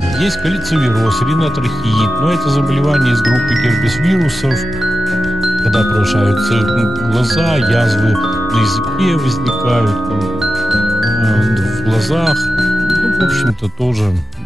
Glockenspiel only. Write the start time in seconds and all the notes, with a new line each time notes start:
Already playing: G#6
0.14 F#6
0.76 D#6
1.06 C#6
1.93 C#6
1.99 D#6
2.94 F#6
3.25 A#6
3.48 A#6
3.56 B6
4.51 G#6
4.82 F#6
5.43 F#6
5.74 D#6
6.37 F6
6.68 F6
7.30 G#6
7.62 F#6
8.15 C#6
8.24 D#6
8.54 C#6
9.48 D#6
10.42 F#6
10.71 F#6
11.03 G#6
12.27 F#6
12.59 F#6
12.90 F#6
13.21 F6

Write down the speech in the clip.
Есть калицевироз, ринотрахеид, но это заболевание из группы гербис-вирусов, когда поражаются глаза, язвы на языке возникают, там, э, в глазах, ну, в общем-то, тоже